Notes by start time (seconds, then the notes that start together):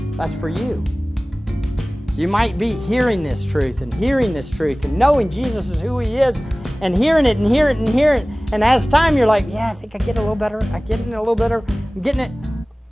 Already playing: G#1 D#3 G#3 C#4 F#4
0.12 snare
0.25 G#1 D#3 G#3 C#4 D#4, closed hi-hat, muted conga, low conga
0.55 snare, closed hi-hat, high conga, low conga
0.71 D#2
0.86 kick, closed hi-hat, muted conga
1.17 muted upright bass stroke, kick, closed hi-hat, muted conga
1.32 G#2
1.47 F#1 D#3 G#3 C#4 F4, closed hi-hat, high conga
1.63 kick, snare
1.77 G#2, snare, closed hi-hat
1.93 muted upright bass stroke
2.08 G#2, kick, open hi-hat, high conga
2.25 snare
2.38 C2 D3 G3 C4 F4, kick, closed hi-hat, muted conga
2.69 C2 D3 G3 C4 G4, closed hi-hat, muted conga
3.00 snare, closed hi-hat, high conga
3.16 G2
3.31 kick, closed hi-hat, muted conga, high conga
3.48 snare
3.61 muted upright bass stroke, kick, closed hi-hat, muted conga
3.77 C3
3.91 A#1 D3 G3 C4 F4, closed hi-hat
4.08 kick, snare
4.21 C3, snare, closed hi-hat
4.38 muted upright bass stroke
4.52 C3, kick, closed hi-hat, high conga
4.69 snare
4.82 C2 D3 G3 C4 D4, kick, closed hi-hat, muted conga
5.13 C2 D3 G3 C4 F4, closed hi-hat, muted conga, low conga
5.43 snare, closed hi-hat, high conga, low conga
5.60 G2
5.74 kick, closed hi-hat, muted conga
6.04 muted upright bass stroke, kick, closed hi-hat, muted conga
6.21 C3
6.34 A#1 D3 G3 C4 F4, closed hi-hat, high conga
6.51 kick
6.65 C3, snare, closed hi-hat
6.82 muted upright bass stroke
6.96 A1, kick, open hi-hat, high conga
7.25 G#1 D#3 G#3 C#4 F4, kick, closed hi-hat, muted conga
7.56 G#1 D#3 G#3 C#4 F#4, closed hi-hat, muted conga
7.86 snare, closed hi-hat, high conga
8.03 D#2
8.16 kick, closed hi-hat, muted conga, high conga
8.47 muted upright bass stroke, kick, closed hi-hat, muted conga
8.64 G#2
8.77 F#1 D#3 G#3 C#4 F#4, closed hi-hat
8.94 kick
9.08 G#2, snare, closed hi-hat
9.24 muted upright bass stroke
9.39 G#2, kick, closed hi-hat, high conga
10.00 G1 F3 G3 B3, kick, snare, high conga
10.16 G1 F3 G3 B3, kick, snare, high conga
10.61 G1 F3 G3 B3, kick, snare, high conga
10.91 G1 F3 G3 B3, kick, snare, high conga
11.38 G1 F3 G3 B3, kick, snare, high conga
11.68 G1 F3 G3 B3, kick, snare, high conga
12.12 C2 B2 E3 A3 D4, kick, closed hi-hat, muted conga
12.43 B1 D3 E3 A3 B3, closed hi-hat